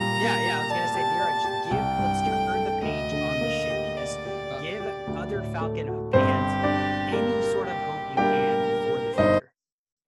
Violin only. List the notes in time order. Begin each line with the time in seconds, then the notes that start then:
Already playing: A#5
0.70 A5
1.71 G5
2.81 D#5
3.97 D5
6.13 G4
7.12 A#4
7.65 G4
8.18 A#4
9.16 C5